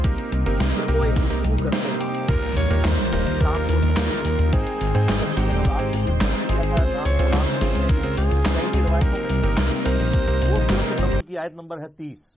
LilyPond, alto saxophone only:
\new Staff \with { instrumentName = "Alto saxophone" } { \time 4/4 \key ees \mixolydian \tempo 4 = 107 r2. r8 g'8 | bes'8 des''8 c''4 bes'8 bes'4. | aes'4. g'4. r8 aes'8 | c''8 des''8 c''4 bes'8 aes'4. |
bes'4. c''4. bes'8 c''8 | }